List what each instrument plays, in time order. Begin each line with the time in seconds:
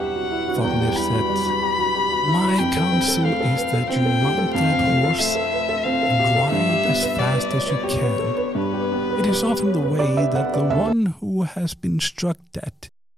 Already playing: felt piano E2 G3 E4 F#4, ambient pad F#3 G3 B4, violin F#5
0.00 felt piano G4
0.16 felt piano F#4
0.32 felt piano E4
0.49 felt piano F#4
0.63 felt piano E2, violin G5
0.80 felt piano G4
0.96 felt piano E4, violin B5
1.13 felt piano F#4
1.29 felt piano G3
1.46 felt piano F#4
1.62 felt piano G4
1.79 felt piano F#4
1.95 felt piano G4
2.12 felt piano F#4
2.28 felt piano E4
2.44 felt piano F#4
2.58 felt piano F2, ambient pad A3 F4 C5, violin G5
2.77 felt piano A4
2.92 felt piano C4
3.08 felt piano A4
3.24 felt piano A3, violin F5
3.40 felt piano A4
3.57 felt piano B4
3.74 felt piano A4
3.88 felt piano C4, violin G5
4.05 felt piano A4
4.22 felt piano G4
4.38 felt piano A4
4.54 felt piano F2, violin F5
4.71 felt piano C4
4.87 felt piano A3
5.03 felt piano A4
5.19 felt piano A3, violin E5
5.35 felt piano A4
5.53 felt piano B4
5.69 felt piano A4
5.84 felt piano C4, violin F5
6.03 felt piano A4
6.19 felt piano G4
6.36 felt piano A4
6.50 felt piano G2, ambient pad B3 G4 B4, violin E5
6.69 felt piano G4
6.85 felt piano B3
7.01 felt piano B4
7.18 felt piano G3, violin D5
7.34 felt piano B4
7.51 felt piano C#5
7.67 felt piano B4
7.83 felt piano G4, violin C#5
8.01 felt piano B4
8.19 felt piano A4
8.37 felt piano B4
8.55 felt piano G2, violin B4
8.74 felt piano G4
8.92 felt piano B3
9.10 felt piano B4
9.28 felt piano G3
9.47 felt piano B4
9.65 felt piano C#5
9.82 felt piano B4
9.99 felt piano G4 D5
10.17 felt piano B4 E5
10.35 felt piano A4 F#5
10.52 felt piano B4 D5
10.70 felt piano D2 E5, ambient pad D4 A4 F#5, violin A4
10.87 felt piano A4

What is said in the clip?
Fafnir said, My counsel is that you mount that horse and ride as fast as you can. It is often the way that the one who has been struck dead